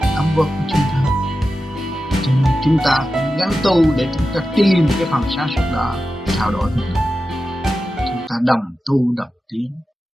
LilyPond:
<<
  \new Staff \with { instrumentName = "Grand piano" } { \time 4/4 \key a \mixolydian \tempo 4 = 87 g''4 a''8 b''2 a''8 | fis''8 e''2. r8 | f''2 a''4 g''8 fis''8 | }
  \new Staff \with { instrumentName = "Tonewheel organ" } { \time 4/4 \key a \mixolydian <d' e' g' b'>2.~ <d' e' g' b'>8 <cis' e' a' b'>8~ | <cis' e' a' b'>1 | <f c' g' a'>1 | }
  \new Staff \with { instrumentName = "Steel-string acoustic guitar" } { \time 4/4 \key a \mixolydian <g, e b d' e' b'>8 <b d' e' b'>8 <g, e b d' e' b'>8 <b d' e' b'>8 <b d' e' b'>8 <b d' e' b'>8 <g, e b d' e' b'>8 <cis' e' b'>8 | <a cis' e' b'>8 <cis' e' b'>8 <a cis' e' b'>8 <cis' e' b'>8 <a cis' e' b'>8 <cis' e' b'>8 <a cis' e' b'>8 <cis' e' b'>8 | <f a c' f' g'>8 <c' f' g'>8 <f a c' f' g'>8 <c' f' g'>8 <a c' f' g'>8 <c' f' g'>8 <f a c' f' g'>8 <c' g'>8 | }
  \new Staff \with { instrumentName = "Clean electric guitar" } { \time 4/4 \key a \mixolydian <g, d e g b e'>8 <e g b e'>8 <g, d e g b e'>16 <e g b e'>8 <e g b e'>8. <e g b e'>16 <e g b e'>16 <g, d e g b e'>16 <e g b e'>16 <a, e b cis' e'>16 <b cis' e'>16 | <a, e b cis' e'>8 <e b cis' e'>8 <a, e b cis' e'>16 <b cis' e'>8 <b cis' e'>8. <e b cis' e'>16 <b cis' e'>16 <a, e b cis' e'>16 <b cis' e'>16 <e b cis' e'>16 <b cis' e'>16 | <f a c' g'>8 <f a c' g'>8 <f a c' g'>16 <a c' g'>8 <a c' g'>8. <f a c' g'>16 <a c' g'>16 <f a c' g'>16 <a c' g'>16 <f a c' g'>16 <a c' g'>16 | }
  \new Staff \with { instrumentName = "Fingered electric bass" } { \clef bass \time 4/4 \key a \mixolydian g,,4 g,,8 g,,2 a,,8~ | a,,4 a,,8 a,,2 r8 | f,,4 f,,8 f,,2 r8 | }
  \new DrumStaff \with { instrumentName = "Drums" } \drummode { \time 4/4 <cymc hho bd>8 hho8 <hho sn>8 <hho bd>8 <hho bd>8 hho8 <hho bd sn>8 <hho bd>8 | hho8 <hho sn>8 <hho sn>8 <hho bd>8 <hho bd>8 hho8 <hho bd sn>8 <hho bd>8 | <hho bd>8 hho8 <hho sn>8 <hho bd>8 <hho bd>8 hho8 <hho bd sn>8 <hho bd>8 | }
>>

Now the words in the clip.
đóng góp với chúng ta. Cho nên chúng ta cũng gắn tu để chúng ta tìm cái phần sáng suốt đó, trao đổi với người. Chúng ta đồng tu, đồng tiến.